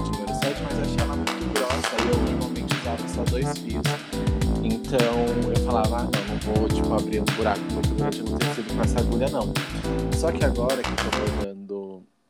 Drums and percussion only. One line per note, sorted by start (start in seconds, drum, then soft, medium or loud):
0.13 closed hi-hat medium
0.13 tambourine medium
0.27 closed hi-hat medium
0.27 tambourine soft
0.42 snare loud
0.42 closed hi-hat medium
0.42 tambourine medium
0.56 closed hi-hat medium
0.70 closed hi-hat medium
0.70 tambourine soft
0.84 closed hi-hat medium
0.84 tambourine soft
0.98 kick loud
0.98 clap medium
0.98 closed hi-hat loud
0.98 tambourine medium
1.13 closed hi-hat soft
1.27 clap medium
1.27 closed hi-hat loud
1.27 tambourine medium
1.41 closed hi-hat medium
1.56 clap medium
1.56 closed hi-hat medium
1.56 tambourine loud
1.70 clap medium
1.70 closed hi-hat soft
1.84 clap loud
1.84 open hi-hat medium
1.84 tambourine medium
1.98 clap loud
1.98 closed hi-hat medium
2.13 kick loud
2.13 closed hi-hat loud
2.13 tambourine medium
2.27 closed hi-hat soft
2.27 tambourine soft
2.41 closed hi-hat medium
2.41 tambourine medium
2.56 closed hi-hat medium
2.56 tambourine soft
2.70 snare loud
2.70 closed hi-hat medium
2.70 tambourine loud
2.85 closed hi-hat medium
2.98 closed hi-hat medium
2.98 tambourine soft
3.14 closed hi-hat soft
3.26 kick loud
3.26 closed hi-hat loud
3.26 tambourine medium
3.42 closed hi-hat soft
3.55 closed hi-hat medium
3.55 tambourine medium
3.70 closed hi-hat soft
3.70 tambourine soft
3.85 snare loud
3.85 closed hi-hat medium
3.85 tambourine loud
3.99 closed hi-hat soft
4.13 closed hi-hat medium
4.13 tambourine medium
4.27 kick loud
4.27 closed hi-hat medium
4.41 kick loud
4.41 closed hi-hat loud
4.41 tambourine medium
4.55 closed hi-hat soft
4.70 closed hi-hat medium
4.70 tambourine medium
4.84 closed hi-hat medium
4.98 snare loud
4.98 closed hi-hat medium
4.98 tambourine medium
5.13 closed hi-hat medium
5.27 closed hi-hat medium
5.27 tambourine soft
5.42 closed hi-hat medium
5.55 kick loud
5.55 closed hi-hat loud
5.55 tambourine medium
5.70 closed hi-hat medium
5.84 kick medium
5.84 closed hi-hat medium
5.84 tambourine medium
5.99 closed hi-hat soft
5.99 tambourine soft
6.13 snare loud
6.13 closed hi-hat medium
6.13 tambourine loud
6.28 closed hi-hat medium
6.41 closed hi-hat medium
6.41 tambourine medium
6.56 kick loud
6.56 closed hi-hat medium
6.70 kick loud
6.70 closed hi-hat medium
6.70 tambourine soft
6.84 closed hi-hat soft
6.84 tambourine soft
6.98 closed hi-hat medium
6.98 tambourine medium
7.13 closed hi-hat medium
7.13 tambourine soft
7.26 snare loud
7.26 closed hi-hat medium
7.26 tambourine medium
7.41 closed hi-hat medium
7.55 closed hi-hat medium
7.55 tambourine soft
7.69 closed hi-hat medium
7.69 tambourine soft
7.83 kick loud
7.83 closed hi-hat loud
7.83 tambourine medium
7.98 closed hi-hat soft
8.12 closed hi-hat medium
8.12 tambourine medium
8.26 closed hi-hat soft
8.26 tambourine soft
8.41 snare loud
8.41 closed hi-hat medium
8.41 tambourine loud
8.55 closed hi-hat soft
8.69 closed hi-hat medium
8.69 tambourine medium
8.83 kick loud
8.83 closed hi-hat medium
8.98 kick loud
8.98 closed hi-hat loud
8.98 tambourine medium
9.12 closed hi-hat soft
9.12 tambourine soft
9.27 closed hi-hat medium
9.27 tambourine medium
9.41 closed hi-hat medium
9.41 tambourine soft
9.55 snare loud
9.55 closed hi-hat medium
9.55 tambourine loud
9.70 closed hi-hat medium
9.83 closed hi-hat medium
9.83 tambourine soft
9.99 closed hi-hat soft
10.12 kick loud
10.12 closed hi-hat loud
10.12 tambourine medium
10.27 closed hi-hat soft
10.40 kick loud
10.40 closed hi-hat medium
10.40 tambourine medium
10.55 closed hi-hat soft
10.55 tambourine soft
10.70 clap medium
10.70 closed hi-hat medium
10.70 tambourine loud
10.84 clap medium
10.84 closed hi-hat soft
10.98 clap medium
10.98 open hi-hat medium
10.98 tambourine medium
11.12 clap loud
11.12 closed hi-hat medium
11.27 kick loud
11.27 closed hi-hat medium
11.27 tambourine medium
11.40 closed hi-hat soft
11.40 tambourine soft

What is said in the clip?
de número 7, mas eu achei ela muito grossa e eu normalmente usava só dois fios. Então eu falava, ah, não, não vou tipo abrir um buraco muito grande no tecido com essa agulha, não. Só que agora que eu tô bordando